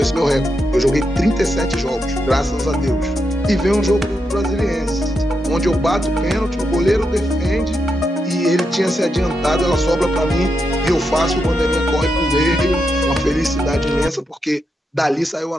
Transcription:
Already playing: string section C#4 G#4 D#5
0.01 analog synth bass F#1, string section F#3, felt piano A#3, synth arpeggio sound F4, kick, shaker
0.16 low woodblock, shaker
0.30 felt piano C#4, synth arpeggio sound A#4, shaker
0.45 synth arpeggio sound F4, shaker
0.58 felt piano D#4, string section A#4, kick, shaker
0.73 synth arpeggio sound C#5, shaker
0.87 felt piano C#4, synth arpeggio sound F4, shaker
1.02 string section F5, low woodblock, shaker
1.16 felt piano C#4, synth arpeggio sound F5, kick, shaker
1.30 synth arpeggio sound F4, shaker
1.44 felt piano C#4, shaker
1.59 synth arpeggio sound A#4, shaker
1.73 felt piano A#3, synth arpeggio sound F4, finger snap, kick, shaker
1.88 low woodblock, shaker
2.01 felt piano C#4, synth arpeggio sound C#5, shaker
2.16 synth arpeggio sound F#4, shaker
2.30 analog synth bass B1, felt piano B3, synth arpeggio sound D#4, kick, shaker
2.45 shaker
2.59 felt piano C#4, synth arpeggio sound B4, shaker
2.74 synth arpeggio sound D#4, low woodblock, shaker
2.88 felt piano D#4, kick, shaker
3.00 string section B4, synth arpeggio sound C#5, shaker
3.16 felt piano C#4, synth arpeggio sound D#4, shaker
3.31 string section D#5, shaker
3.44 felt piano C#4, synth arpeggio sound D#5, kick, shaker
3.59 synth arpeggio sound D#4, low woodblock, shaker
3.73 felt piano C#4, shaker
3.88 synth arpeggio sound B4, shaker
4.02 felt piano B3, synth arpeggio sound D#4, finger snap, kick, shaker
4.16 shaker
4.30 felt piano C#4, synth arpeggio sound C#5, shaker
4.45 synth arpeggio sound F#4, low woodblock, shaker
4.59 analog synth bass G#1, string section G#3, felt piano A#3, synth arpeggio sound D#4, kick, shaker
4.73 shaker
4.87 string section B3, felt piano C#4, synth arpeggio sound A#4, shaker
5.01 synth arpeggio sound D#4, shaker
5.16 felt piano D#4, kick, shaker
5.30 synth arpeggio sound B4, low woodblock, shaker
5.44 felt piano C#4, synth arpeggio sound D#4, shaker
5.51 string section A#4
5.59 shaker
5.73 felt piano C#4, synth arpeggio sound D#5, kick, shaker
5.87 synth arpeggio sound D#4, shaker
6.02 felt piano D#4, shaker
6.16 synth arpeggio sound A#4, low woodblock, shaker
6.30 felt piano B3, synth arpeggio sound D#4, finger snap, kick, shaker
6.45 shaker
6.59 felt piano C#4, synth arpeggio sound B4, shaker
6.73 synth arpeggio sound G#4, shaker
6.87 analog synth bass C#2, string section F3, felt piano B3, synth arpeggio sound D#4, kick, shaker
7.02 low woodblock, shaker
7.08 string section C#4
7.16 felt piano C#4, synth arpeggio sound G#4, shaker
7.30 synth arpeggio sound D#4, shaker
7.45 felt piano D#4, kick, shaker
7.50 string section G#4
7.59 synth arpeggio sound C#5, shaker
7.73 felt piano C#4, synth arpeggio sound D#4, shaker
7.88 low woodblock, shaker
8.02 felt piano C#4, synth arpeggio sound D#5, shaker
8.16 synth arpeggio sound D#4, shaker
8.30 felt piano C#4, shaker
8.45 synth arpeggio sound D#5, shaker
8.59 felt piano A#3, synth arpeggio sound C#5, finger snap, shaker
8.73 low woodblock, shaker
8.87 felt piano B3, synth arpeggio sound C#5, shaker
9.01 synth arpeggio sound D#4, shaker
9.15 analog synth bass F#1, string section F#3, felt piano A#3, synth arpeggio sound F4, viola F#4, kick, shaker
9.30 low woodblock, shaker
9.44 felt piano C#4, synth arpeggio sound A#4, shaker
9.55 synth arpeggio sound F4, string section A#4, shaker
9.73 felt piano D#4, viola A#4, kick, shaker
9.87 synth arpeggio sound C#5, shaker
10.01 felt piano C#4, synth arpeggio sound F4, shaker
10.16 string section F5, low woodblock, shaker
10.30 felt piano C#4, viola G#4, synth arpeggio sound F5, kick, shaker
10.44 synth arpeggio sound F4, shaker
10.59 felt piano C#4, shaker
10.73 synth arpeggio sound A#4, shaker
10.87 felt piano A#3, synth arpeggio sound F4, viola F#4, finger snap, kick, shaker
11.02 low woodblock, shaker
11.16 felt piano C#4, synth arpeggio sound C#5, shaker
11.30 synth arpeggio sound F#4, shaker
11.44 analog synth bass B1, felt piano B3, synth arpeggio sound D#4, viola A#4, kick, shaker
11.59 shaker
11.73 felt piano C#4, synth arpeggio sound B4, string section B4, shaker
11.87 synth arpeggio sound D#4, low woodblock, shaker
12.02 felt piano D#4, viola B4, kick, shaker
12.16 synth arpeggio sound C#5, shaker
12.30 felt piano C#4, synth arpeggio sound D#4, shaker
12.45 string section D#5, shaker
12.58 felt piano C#4, viola C#5, synth arpeggio sound D#5, kick, shaker
12.73 synth arpeggio sound D#4, low woodblock, shaker
12.87 felt piano C#4, shaker
13.02 synth arpeggio sound B4, shaker
13.16 felt piano B3, synth arpeggio sound D#4, finger snap, kick, shaker
13.31 shaker
13.45 felt piano C#4, synth arpeggio sound C#5, shaker
13.59 synth arpeggio sound F#4, low woodblock, shaker
13.73 analog synth bass G#1, string section G#3, felt piano A#3, synth arpeggio sound D#4, viola A#4, kick, shaker
13.88 shaker
13.97 string section B3 A#5
14.02 felt piano C#4, synth arpeggio sound A#4, shaker

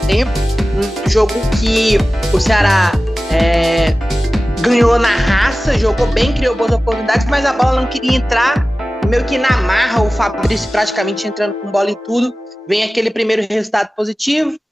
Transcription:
Already playing: grand piano C4 G4 A4 E5, ambient pad E4 A4 G5
0.02 fm bass G1, closed hi-hat, cabasa
0.12 ambient pad F4, finger snap, kick, closed hi-hat, ride, cabasa
0.25 grand piano D4 G4 B4 F5, snare
0.35 fm bass G1, kalimba G4, open hi-hat, ride, cabasa
0.49 closed hi-hat, cabasa
0.55 grand piano D4 G4 B4 F5, kalimba G4, ambient pad D5, kick, snare, closed hi-hat, ride, cabasa
0.73 fm bass G1
0.82 open hi-hat, ride, cabasa
0.96 grand piano D4 G4 B4 F5, closed hi-hat, cabasa
1.06 fm bass F1, kick, closed hi-hat, ride, cabasa
1.29 grand piano C4 F4 A4 E5, finger snap, open hi-hat, ride, cabasa
1.43 fm bass F1, closed hi-hat, cabasa
1.52 kick, snare, closed hi-hat, ride, cabasa
1.66 grand piano D4 G4 B4 E5, finger snap
1.76 kalimba A4, open hi-hat, ride, cabasa
1.90 fm bass E1, ambient pad B4, closed hi-hat, cabasa
1.99 kalimba D5, finger snap, kick, closed hi-hat, ride, cabasa
2.09 ambient pad D5 G5
2.13 grand piano D4 G4 B4 E5
2.23 fm bass G1, kalimba B4, open hi-hat, ride, cabasa
2.37 grand piano D4 G4 B4 A5, kick, closed hi-hat, cabasa
2.46 kick, snare, closed hi-hat, ride, cabasa
2.60 fm bass G2, grand piano D4 G4 B4 E5
2.70 open hi-hat, ride, cabasa
2.84 closed hi-hat, cabasa
2.93 fm bass A1, ambient pad E4, kalimba A4, kick, closed hi-hat, cabasa
3.07 kalimba A4
3.17 grand piano C4 G4 A4 E5, finger snap, open hi-hat, cabasa
3.31 fm bass A1, closed hi-hat, cabasa
3.36 ambient pad A4, kick, snare, closed hi-hat
3.40 cabasa
3.54 grand piano C4 G4 A4 E5, finger snap
3.64 open hi-hat, cabasa
3.77 fm bass G1, closed hi-hat, cabasa
3.87 ambient pad F4, finger snap, kick, closed hi-hat, cabasa
4.01 grand piano D4 G4 B4 F5
4.05 ambient pad B4
4.10 fm bass G1, kalimba G4, open hi-hat, cabasa
4.21 kalimba E4, ambient pad D5, closed hi-hat, cabasa
4.33 grand piano D4 G4 B4 F5, kick, snare, closed hi-hat, cabasa
4.48 fm bass G1
4.57 open hi-hat, cabasa
4.71 grand piano D4 G4 B4 F5, closed hi-hat, cabasa
4.81 fm bass F1, kalimba E4, kick, closed hi-hat, cabasa
5.04 grand piano C4 F4 A4 E5, finger snap, open hi-hat, cabasa
5.14 ambient pad E5 A5
5.18 fm bass F1, closed hi-hat, cabasa
5.27 kick, snare, closed hi-hat, cabasa
5.41 grand piano D4 G4 B4 E5, finger snap
5.51 ambient pad E4, open hi-hat, cabasa
5.65 fm bass E1, closed hi-hat, cabasa
5.75 finger snap, kick, closed hi-hat, cabasa
5.85 grand piano D4 G4 B4 E5, ambient pad B4
5.93 ambient pad G5
5.98 fm bass E1, kalimba D4, open hi-hat, cabasa
6.05 ambient pad D5
6.12 kalimba D4, closed hi-hat, cabasa
6.21 grand piano D4 G4 B4 E5, kick, snare, closed hi-hat, cabasa
6.35 fm bass E1
6.45 open hi-hat, cabasa
6.59 grand piano D4 G4 B4 E5, closed hi-hat, cabasa
6.68 kick, closed hi-hat, cabasa
6.81 ambient pad A4
6.92 grand piano C4 G4 A4 E5, finger snap, open hi-hat, cabasa
7.05 closed hi-hat, cabasa
7.15 kick, snare, closed hi-hat
7.29 grand piano C4 G4 A4 E5, finger snap
7.39 open hi-hat, cabasa
7.52 closed hi-hat, cabasa
7.62 ambient pad F4, finger snap, kick, closed hi-hat
7.76 grand piano D4 G4 B4 F5, ambient pad B4
7.85 open hi-hat, cabasa
7.99 closed hi-hat, cabasa
8.05 ambient pad D5, kick, snare
8.09 grand piano D4 G4 B4 F5
8.32 open hi-hat, cabasa
8.46 grand piano D4 G4 B4 F5, closed hi-hat, cabasa
8.56 kick
8.79 grand piano C4 F4 A4 E5, finger snap, open hi-hat, cabasa
8.89 ambient pad E5 A5
8.93 closed hi-hat, cabasa
9.02 kick, snare
9.16 grand piano D4 G4 B4 E5, finger snap
9.26 ambient pad E4, open hi-hat, cabasa
9.40 cabasa
9.50 finger snap, kick
9.63 grand piano D4 G4 B4 E5
9.73 open hi-hat, cabasa
9.87 cabasa
9.96 grand piano D4 G4 B4 E5, kick, snare
10.20 open hi-hat, cabasa
10.34 grand piano D4 G4 B4 E5, closed hi-hat
10.43 fm bass A1, grand piano C4 G4 A4 E5, ambient pad E4, kick, crash
10.51 ambient pad A4
10.59 ambient pad C5
10.65 ambient pad G5

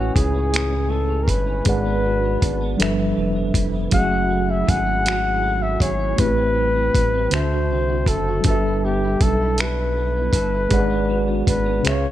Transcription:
Already playing: analog synth bass A1, clean electric guitar A2 G#3 C#4 E4 G#4, tine electric piano C#4 E4 B4 C#5 G#5, flugelhorn F#4
0.15 analog synth bass C#2, clean electric guitar E4, flugelhorn G#4, kick, closed hi-hat
0.34 clean electric guitar C#4
0.52 clean electric guitar A2 E4, closed hi-hat
0.56 finger snap
0.71 clean electric guitar C#4
0.89 clean electric guitar G#3, flugelhorn A4
1.08 clean electric guitar C#4
1.23 flugelhorn A#4
1.27 analog synth bass G1, clean electric guitar E4, flugelhorn B4, kick, closed hi-hat
1.46 clean electric guitar C#4
1.65 analog synth bass G#1, clean electric guitar G#2 D4, tine electric piano G#3 G#4 B4 D5, flugelhorn B4, kick, closed hi-hat
1.69 tine electric piano F#5
1.85 clean electric guitar B3
2.04 clean electric guitar F#3
2.24 clean electric guitar B3
2.41 analog synth bass G#1, clean electric guitar D4, kick, closed hi-hat
2.61 clean electric guitar B3
2.77 analog synth bass G1, clean electric guitar G2 E4, tine electric piano F3 G3 D4 A4 B4, closed hi-hat
2.82 tine electric piano E5, finger snap
2.98 clean electric guitar B3
3.16 analog synth bass F1, clean electric guitar F3
3.35 clean electric guitar B3
3.54 analog synth bass F1, clean electric guitar E4, kick, closed hi-hat
3.73 clean electric guitar B3
3.89 analog synth bass F#1, tine electric piano F#3 C#4, clean electric guitar F#3 G#4, kick, closed hi-hat
3.94 tine electric piano A3 G#4, flugelhorn F#5
3.99 tine electric piano E5
4.11 clean electric guitar E4
4.29 clean electric guitar A3
4.49 clean electric guitar E4, flugelhorn E5
4.66 analog synth bass G#1, clean electric guitar G#4, flugelhorn F#5, kick, closed hi-hat
4.85 clean electric guitar E4
5.06 clean electric guitar F#3 G#4, finger snap, closed hi-hat
5.23 clean electric guitar E4
5.42 clean electric guitar A3
5.61 clean electric guitar E4, flugelhorn E5
5.80 analog synth bass G#1, clean electric guitar G#4, flugelhorn C#5, kick, closed hi-hat
5.99 clean electric guitar E4
6.16 analog synth bass A1, clean electric guitar A2 E4, tine electric piano A3 E4 G4 B4, flugelhorn B4, kick, closed hi-hat
6.21 tine electric piano C4
6.37 clean electric guitar C4
6.55 clean electric guitar G3
6.75 clean electric guitar C4
6.94 analog synth bass A1, clean electric guitar E4, kick, closed hi-hat
7.14 clean electric guitar C4
7.30 analog synth bass D2, tine electric piano D3 D4 F#4 C5, clean electric guitar D3 A4, flugelhorn C5, finger snap, closed hi-hat
7.35 tine electric piano E5
7.52 clean electric guitar F#4
7.71 analog synth bass C2, clean electric guitar C4
7.88 clean electric guitar F#4
8.06 analog synth bass F#1, clean electric guitar A4, flugelhorn A4, kick, closed hi-hat
8.28 clean electric guitar F#4
8.41 tine electric piano G3 D4, clean electric guitar G3, kick, closed hi-hat
8.45 analog synth bass G1, clean electric guitar A4, tine electric piano A4 B4, flugelhorn A4
8.50 tine electric piano E5
8.66 clean electric guitar E4
8.85 clean electric guitar B3, flugelhorn G4
9.04 clean electric guitar E4
9.21 analog synth bass B1, clean electric guitar A4, flugelhorn A4, kick, closed hi-hat
9.42 clean electric guitar E4
9.58 clean electric guitar G3 A4, flugelhorn B4, finger snap, closed hi-hat
9.78 clean electric guitar E4
9.96 clean electric guitar B3
10.16 clean electric guitar E4
10.33 analog synth bass G1, clean electric guitar A4, kick, closed hi-hat
10.54 clean electric guitar E4
10.69 analog synth bass G#1, clean electric guitar G#2, tine electric piano G#3 G#4 A4 D5, kick, closed hi-hat
10.73 clean electric guitar D4, tine electric piano F#5
10.78 tine electric piano B4
10.90 clean electric guitar B3
11.09 clean electric guitar F#3
11.27 clean electric guitar B3
11.47 analog synth bass G#1, clean electric guitar D4, flugelhorn B4, kick, closed hi-hat
11.65 clean electric guitar B3
11.83 analog synth bass C#2, tine electric piano C#3 C#4 G#4 B4, clean electric guitar C#3 F4, closed hi-hat
11.87 flugelhorn C#5, tine electric piano E5, finger snap
11.93 tine electric piano F5
12.05 clean electric guitar B3

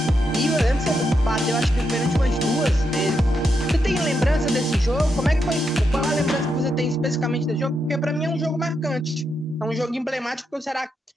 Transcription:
Already playing: string machine G5 G6
0.08 tine electric piano D#3 A#3 D4 F4, kick, ride
0.34 open hi-hat, ride, high conga
0.60 kick, snare, clap, ride
0.86 tine electric piano D#3 A#3 D4 F4, open hi-hat, ride, low conga
1.02 high conga
1.11 tine electric piano D#3 A#3 D4 F4, kick, ride
1.38 snare, open hi-hat
1.63 kick, snare, clap, ride
1.79 clap, high conga
1.90 snare, open hi-hat, ride
2.05 low conga
2.15 tine electric piano D#3 A#3 D4 F4, kick, ride
2.41 open hi-hat, ride, high conga
2.67 kick, snare, clap, ride
2.93 tine electric piano D#3 A#3 D4 F4, open hi-hat, ride
3.09 snare, high conga
3.18 tine electric piano D#3 A#3 D4 F4, kick, ride
3.35 snare
3.45 kick, open hi-hat, ride
3.61 snare
3.70 kick, snare, clap, ride
3.86 high conga, low conga
3.96 snare, open hi-hat, ride
4.22 tine electric piano D#3 A#3 D4 F4, kick, ride
4.48 open hi-hat, ride, high conga
4.73 kick, snare, clap, ride
5.00 tine electric piano D#3 A#3 D4 F4, kick, open hi-hat, ride, low conga
5.16 high conga
5.25 tine electric piano D#3 A#3 D4 F4, kick, ride
5.42 ride
5.52 open hi-hat
5.67 ride
5.77 kick, snare, clap, ride
5.93 tine electric piano D#3 A#3 D4 G4, clap, high conga
6.03 snare, open hi-hat, ride
6.19 low conga
6.28 tine electric piano D#3 A#3 D4 F4, snare, clap

